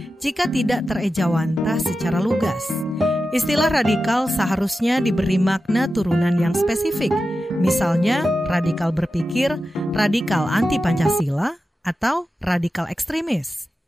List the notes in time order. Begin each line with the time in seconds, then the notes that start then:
0.04 A#3 C4
0.44 D#3 G3 A#3 C4
1.17 D#3 G3 A#3 D#4
1.57 D#3 G3 A#3 D#4
1.86 A#4
2.01 D#3 G3 A#3 G4
2.29 A#3 F4 C5
2.42 C#5
2.69 D#3 G3 A#3 D#4
3.01 D#5
3.42 D#3 G3 A#3 D#4
3.57 D#5
3.84 D#3 G3 A#3 G4 F5
4.12 A#3 C4
4.27 D#3 G3 A#3 C4
4.56 A#3 F4
4.97 D#3 G3 A#3 G4
5.68 D#3 G3 A#3 F4
6.11 F4
6.38 D#3 G3 G#3 F4
6.53 G#3 F4 G#4
6.65 G#3 F4
6.93 D#3 G3 G#3 C4
7.11 A#4
7.50 D#3 G3 G#3 C4
7.67 C5
7.94 D#3 G3 G#3 A#3
8.07 D#3 F#3 C#4 F4
8.24 D#5
8.64 D#3 F#3 C#4 F#4
8.78 C#4 D#4
8.91 C#4 F#4
9.19 D#3 F#3 C#4 F4
9.75 D#3 F#3 C#4 F4
10.20 D#3 F#3 C#4 F4
10.32 C#3 E3 B3 D#4
10.62 F#4
10.88 C#3 E3 B3 E4
11.04 B3 D#4 G#4
11.16 B3 E4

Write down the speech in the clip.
jika tidak terejawantah secara lugas. Istilah radikal seharusnya diberi makna turunan yang spesifik, misalnya radikal berpikir, radikal anti Pancasila, atau radikal ekstremis.